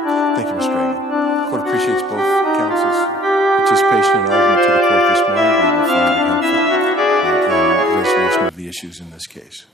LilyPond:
\new Staff \with { instrumentName = "Pipe organ" } { \time 4/4 \key d \phrygian \tempo 4 = 57 << { d'8 c'8 d'8 fis'8 g'16 ees'16 f'8 g'4 | d''16 c''16 d''8 e''8 f''8 e''8 d''8 cis''8 b'8 | } \\ { r1 | f'4 e'16 d'16 c'16 d'16 e'16 fis'16 gis'16 fis'16 e'16 gis'16 fis'16 e'16 | } >> }